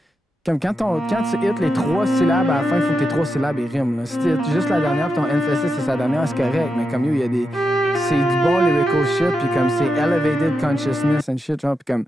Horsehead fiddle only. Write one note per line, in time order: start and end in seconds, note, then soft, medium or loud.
0.85 1.56 A#3 medium
1.61 1.81 C4 medium
1.79 1.96 A#3 medium
1.95 2.46 C4 medium
2.45 3.53 D4 medium
4.10 4.41 C4 medium
4.39 4.53 A#3 medium
4.52 4.88 D4 medium
4.87 5.09 F4 medium
5.09 5.17 F4 soft
5.16 5.80 D4 medium
5.78 5.90 C4 medium
5.90 6.00 A#3 medium
5.98 6.09 C4 soft
6.07 6.18 A#3 medium
6.16 6.25 C4 soft
6.23 6.34 A#3 soft
6.32 6.43 C4 medium
6.42 6.52 A#3 soft
6.50 6.59 C4 soft
6.58 6.80 A#3 medium
7.55 7.96 G4 medium
7.94 8.88 F4 medium
8.86 9.35 G4 medium
9.34 9.87 F4 medium
9.86 10.48 D4 medium
10.46 10.66 C4 medium
10.65 11.21 D4 medium